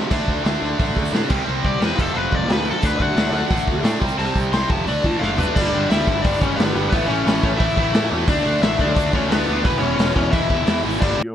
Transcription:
0.10 picked electric bass D2, distorted electric guitar D3 A3 D4, kick, open hi-hat, crash
0.28 picked electric bass D2, kick
0.44 picked electric bass D2, distorted electric guitar D3 A3 D4, snare, open hi-hat
0.61 picked electric bass D2, distorted electric guitar D3 A3 D4
0.78 picked electric bass A1, distorted electric guitar D3 A3 D4, kick, open hi-hat
0.97 picked electric bass D2, kick
1.12 picked electric bass A2, distorted electric guitar D3 A3 D4, snare, open hi-hat
1.29 picked electric bass C2, distorted electric guitar C3 G3 C4, kick, crash
1.45 picked electric bass C2, distorted electric guitar C3 G3 C4
1.64 picked electric bass C2, overdriven electric guitar D5, kick
1.80 picked electric bass E2, distorted electric guitar C3 G3 C4, snare, open hi-hat
1.84 overdriven electric guitar B4
1.95 picked electric bass F1, distorted electric guitar F2 C3 F3, kick
1.99 overdriven electric guitar A4, crash
2.13 picked electric bass F1, distorted electric guitar F2 C3 F3, overdriven electric guitar B4
2.32 picked electric bass F1, overdriven electric guitar D5, kick
2.47 picked electric bass D2, distorted electric guitar F2 C3 F3, snare, open hi-hat
2.52 overdriven electric guitar B4
2.64 distorted electric guitar F2 C3 F3
2.71 overdriven electric guitar A4
2.80 picked electric bass D2, distorted electric guitar D3 A3 D4, kick, open hi-hat
2.85 overdriven electric guitar B4
2.99 picked electric bass D2, overdriven electric guitar F#5, kick
3.16 picked electric bass D2, distorted electric guitar D3 A3 D4, snare, open hi-hat
3.32 picked electric bass D2, distorted electric guitar D3 A3 D4
3.50 picked electric bass A1, distorted electric guitar D3 A3 D4, kick, open hi-hat
3.68 picked electric bass D2, kick
3.83 picked electric bass A2, distorted electric guitar D3 A3 D4, snare, open hi-hat
4.00 picked electric bass C2, distorted electric guitar C3 G3 C4, kick
4.17 picked electric bass C2, distorted electric guitar C3 G3 C4, overdriven electric guitar A5, open hi-hat
4.35 picked electric bass C2, kick
4.52 picked electric bass C2, distorted electric guitar C3 G3 C4, overdriven electric guitar C6, snare, open hi-hat
4.70 picked electric bass F1, distorted electric guitar F2 C3 F3, overdriven electric guitar A5, kick
4.86 picked electric bass D2, distorted electric guitar D3 A3 D4, overdriven electric guitar D5, open hi-hat
5.04 picked electric bass D2, overdriven electric guitar A5, kick
5.19 picked electric bass F#1, distorted electric guitar D3 A3 D4, overdriven electric guitar F5, snare
5.38 distorted electric guitar D3 A3 D4, overdriven electric guitar B4, floor tom
5.55 picked electric bass G1, distorted electric guitar G2 D3 G3, overdriven electric guitar D4 D5, kick, crash
5.73 picked electric bass G1, distorted electric guitar G2 D3 G3
5.90 picked electric bass D2, distorted electric guitar G2 D3 G3, overdriven electric guitar E4 E5, snare, open hi-hat
6.07 picked electric bass G1, distorted electric guitar G2 D3 G3, kick
6.22 picked electric bass G1, distorted electric guitar G2 D3, overdriven electric guitar D4 D5, kick, open hi-hat
6.26 distorted electric guitar G3
6.40 picked electric bass G1, distorted electric guitar G2 D3 G3, overdriven electric guitar C#4 C#5, kick
6.56 picked electric bass G1, distorted electric guitar G2 D3 G3, overdriven electric guitar B3 B4, open hi-hat
6.60 snare
6.75 picked electric bass G1, distorted electric guitar G2 D3 G3
6.89 picked electric bass A1, distorted electric guitar A2, overdriven electric guitar B3 B4, kick, open hi-hat
6.94 distorted electric guitar E3 A3
7.06 distorted electric guitar A2 E3, overdriven electric guitar C#4 C#5
7.10 picked electric bass A1, distorted electric guitar A3
7.25 picked electric bass A1, distorted electric guitar A2 E3 A3, snare, open hi-hat
7.43 picked electric bass A1, distorted electric guitar A2 E3 A3, overdriven electric guitar C#4 C#5, kick
7.58 picked electric bass A1, distorted electric guitar A2 E3 A3, overdriven electric guitar E4 E5, kick, open hi-hat
7.76 picked electric bass A1, distorted electric guitar A2 E3 A3, kick
7.93 distorted electric guitar A2 E3 A3, picked electric bass A2, snare, open hi-hat
8.09 picked electric bass E2, distorted electric guitar A2 E3 A3
8.27 picked electric bass D2, distorted electric guitar D3 A3 D4, overdriven electric guitar D4 D5, kick, open hi-hat
8.42 picked electric bass D2, distorted electric guitar D3 A3 D4
8.62 picked electric bass A1, distorted electric guitar D3 A3 D4, overdriven electric guitar E4 E5, snare, open hi-hat
8.78 picked electric bass D2, distorted electric guitar D3 A3 D4, overdriven electric guitar D4 D5, kick
8.95 picked electric bass D2, distorted electric guitar D3 A3 D4, kick, open hi-hat
9.12 picked electric bass D2, distorted electric guitar D3 A3 D4, overdriven electric guitar C#4 C#5, kick
9.29 picked electric bass D2, distorted electric guitar D3 A3 D4, overdriven electric guitar B3 B4, snare, open hi-hat
9.47 picked electric bass D2, distorted electric guitar D3 A3 D4
9.63 picked electric bass E1, distorted electric guitar E2 B2 E3, overdriven electric guitar B3 B4, kick, open hi-hat
9.79 picked electric bass E1, distorted electric guitar E2 B2 E3, overdriven electric guitar C#4 C#5
9.98 picked electric bass E1, distorted electric guitar E2 B2 E3, snare, open hi-hat
10.15 picked electric bass E1, distorted electric guitar E2 B2 E3, overdriven electric guitar C#4 C#5, kick
10.31 picked electric bass E1, distorted electric guitar E2 B2 E3, overdriven electric guitar E4 E5, kick, open hi-hat
10.49 picked electric bass E1, distorted electric guitar E2 B2 E3, kick
10.66 distorted electric guitar E2 B2 E3, picked electric bass E2, snare, open hi-hat
10.83 picked electric bass G#1, distorted electric guitar E2 B2 E3
11.00 picked electric bass G1, distorted electric guitar G2 D3 G3, overdriven electric guitar D4 D5, kick, crash
11.18 picked electric bass G1, distorted electric guitar G2 D3 G3

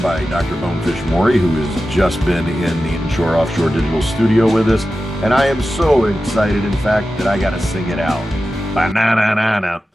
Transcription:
Already playing: picked electric bass B1, distorted electric guitar B2 F#3 B3 D4
0.17 picked electric bass G1, distorted electric guitar B2 F#3 B3 D4, kick
0.30 snare
0.40 picked electric bass A1, distorted electric guitar A2 E3 A3 C#4 E4, kick, open hi-hat
0.63 picked electric bass A1
0.85 picked electric bass F#1, distorted electric guitar A2 E3 A3 C#4 E4, snare, open hi-hat
1.08 picked electric bass G1, distorted electric guitar G2 D3 G3 B3 D4, kick
1.30 picked electric bass G1, distorted electric guitar G2 D3 G3 B3 D4, open hi-hat
1.52 picked electric bass G1
1.76 picked electric bass C#2, distorted electric guitar G2 D3 G3 B3 D4, snare, open hi-hat
1.97 distorted electric guitar G2 D3 G3 B3 D4, kick
2.21 picked electric bass D2, distorted electric guitar D3 F#3 A3 D4, kick, open hi-hat
2.44 picked electric bass D2
2.65 picked electric bass D2, distorted electric guitar D3 F#3 A3 D4, snare, open hi-hat
2.88 picked electric bass G1, distorted electric guitar D3 F#3 A3 D4, kick
3.10 picked electric bass A1, distorted electric guitar A2 E3 A3 C#4 E4, kick, open hi-hat
3.33 picked electric bass A1
3.55 picked electric bass A1, distorted electric guitar A2 E3 A3 C#4 E4, snare, open hi-hat
3.78 picked electric bass A1, distorted electric guitar A2 E3 A3 C#4 E4, kick
4.00 picked electric bass A1, distorted electric guitar A2 E3 A3 C#4 E4, kick, open hi-hat
4.24 picked electric bass A1
4.45 picked electric bass A1, distorted electric guitar A2 E3 A3 C#4 E4, snare, open hi-hat
4.68 picked electric bass G1, distorted electric guitar G2 D3 G3 B3 D4, kick
4.91 picked electric bass G1, distorted electric guitar G2 D3 G3 B3 D4, open hi-hat
5.14 picked electric bass G1
5.35 picked electric bass G1, distorted electric guitar G2 D3 G3 B3 D4, snare, open hi-hat
5.59 distorted electric guitar G2 D3 G3 B3 D4, kick
5.82 picked electric bass E2, distorted electric guitar G2 D3 G3 B3 D4, kick, open hi-hat
6.05 picked electric bass G1
6.26 picked electric bass G1, distorted electric guitar G2 D3 G3 B3 D4, snare, open hi-hat
6.50 picked electric bass A1, distorted electric guitar G2 D3 G3 B3 D4, kick
6.73 picked electric bass B1, distorted electric guitar B2 F#3 B3 D4, kick, open hi-hat
6.95 picked electric bass B1
7.18 picked electric bass B1, distorted electric guitar B2 F#3 B3 D4, snare, open hi-hat
7.40 picked electric bass G1, distorted electric guitar B2 F#3 B3 D4, kick
7.63 picked electric bass A1, distorted electric guitar A2 E3 A3 C#4 E4, kick, open hi-hat
7.86 picked electric bass A1
8.08 picked electric bass A1, distorted electric guitar A2 E3 A3 C#4 E4, snare, open hi-hat
8.30 picked electric bass G1, distorted electric guitar G2 D3 G3 B3 D4, kick
8.43 snare
8.53 picked electric bass G1, distorted electric guitar G2 D3 G3 B3 D4, open hi-hat
8.76 picked electric bass G1

